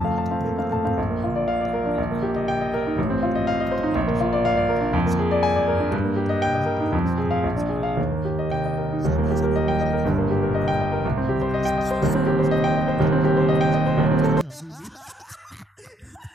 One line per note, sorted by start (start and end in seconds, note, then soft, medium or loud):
0.00 0.94 F2 medium
0.00 0.12 A5 medium
0.04 0.26 A3 soft
0.04 0.26 F5 soft
0.18 0.39 A5 medium
0.31 0.53 C4 soft
0.31 0.52 F5 medium
0.45 0.58 A#3 soft
0.45 0.66 A4 soft
0.58 0.79 C4 soft
0.58 0.79 F5 soft
0.72 0.93 A3 soft
0.72 0.93 A5 medium
0.85 0.98 C4 soft
0.85 0.97 F5 soft
0.97 1.95 A#1 medium
1.10 1.31 A#3 medium
1.24 1.44 F4 medium
1.36 1.56 D5 medium
1.48 1.68 F5 medium
1.61 1.81 D5 medium
1.73 1.93 A#4 medium
1.86 1.98 D4 medium
1.98 2.94 A#1 medium
2.11 2.31 A#3 medium
2.23 2.43 G4 medium
2.36 2.55 D#5 medium
2.48 2.68 G5 medium
2.61 2.80 D#5 medium
2.74 2.93 A#4 medium
2.87 2.98 D#4 medium
2.98 3.93 A1 medium
3.10 3.29 C4 medium
3.23 3.42 F4 medium
3.35 3.54 D#5 medium
3.47 3.66 F5 medium
3.60 3.79 D#5 medium
3.72 3.91 C5 medium
3.83 3.95 D#4 medium
3.95 4.91 A#1 medium
4.07 4.27 A#3 medium
4.20 4.40 F4 medium
4.33 4.52 D5 medium
4.45 4.65 F5 medium
4.57 4.77 D5 medium
4.69 4.89 A#4 medium
4.81 4.93 D4 medium
4.93 5.89 F2 medium
5.06 5.26 A#3 medium
5.19 5.38 G#4 medium
5.31 5.51 D5 medium
5.43 5.63 G#5 medium
5.56 5.75 D5 medium
5.68 5.87 A#4 medium
5.80 5.92 D4 medium
5.91 6.89 G2 medium
6.04 6.25 A#3 medium
6.16 6.37 G4 medium
6.29 6.50 D#5 medium
6.42 6.62 G5 medium
6.54 6.75 D#5 medium
6.66 6.87 A#4 medium
6.80 6.92 D#4 medium
6.92 7.42 F2 medium
7.05 7.26 C4 medium
7.18 7.39 G#4 medium
7.31 7.44 F5 medium
7.43 7.95 A#1 medium
7.57 7.78 D4 soft
7.69 7.91 G#4 soft
7.83 7.97 F5 medium
7.97 9.00 D#2 medium
8.11 8.33 A#3 soft
8.25 8.46 G4 soft
8.39 8.60 D#5 medium
8.51 8.73 G5 medium
8.65 8.86 D#5 soft
8.78 8.99 A#4 soft
8.93 9.05 D#4 soft
9.04 10.01 D#1 medium
9.04 10.02 D#2 medium
9.18 9.38 A#3 medium
9.31 9.50 G4 medium
9.43 9.62 A#4 medium
9.56 9.75 D#5 medium
9.68 9.87 G5 medium
9.81 10.00 D#5 medium
9.93 10.05 A#4 medium
10.05 11.01 G1 medium
10.05 11.02 G2 medium
10.18 10.37 A#3 medium
10.31 10.50 G4 medium
10.43 10.62 A#4 medium
10.55 10.74 D#5 medium
10.68 10.87 G5 medium
10.80 11.00 D#5 medium
10.92 11.04 A#4 medium
11.05 12.00 C2 medium
11.17 11.37 C4 medium
11.29 11.49 G4 medium
11.41 11.61 C5 medium
11.54 11.73 D#5 medium
11.65 11.85 G5 medium
11.78 11.98 D#5 medium
11.91 12.03 C5 medium
12.02 12.97 D#1 medium
12.02 12.99 D#2 medium
12.15 12.35 C4 medium
12.26 12.47 G4 medium
12.39 12.59 C5 medium
12.51 12.71 D#5 medium
12.64 12.84 G5 medium
12.76 12.96 D#5 medium
12.88 13.01 C5 medium
12.99 13.95 D#1 medium
12.99 13.97 D#2 medium
13.12 13.33 C4 medium
13.24 13.45 G4 medium
13.37 13.58 C5 medium
13.49 13.70 D#5 medium
13.61 13.82 G5 medium
13.74 13.95 D#5 medium
13.86 14.00 C5 medium
13.97 14.41 D#1 medium
13.97 14.41 D#2 medium
14.11 14.32 C4 medium
14.24 14.41 A4 medium
14.37 14.41 C5 medium